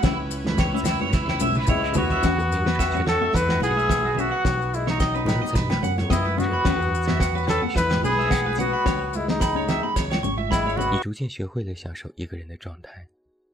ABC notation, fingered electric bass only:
X:1
M:4/4
L:1/8
Q:"Swing 16ths" 1/4=109
K:E
V:1 name="Fingered electric bass" clef=bass
C,,4 C,, B,,, C,, D,, | E,,4 E,, B,,,3 | B,,,4 B,,, F,,3 | E,,4 E,, B,,,3 |
C,,4 C,, G,,,3 |]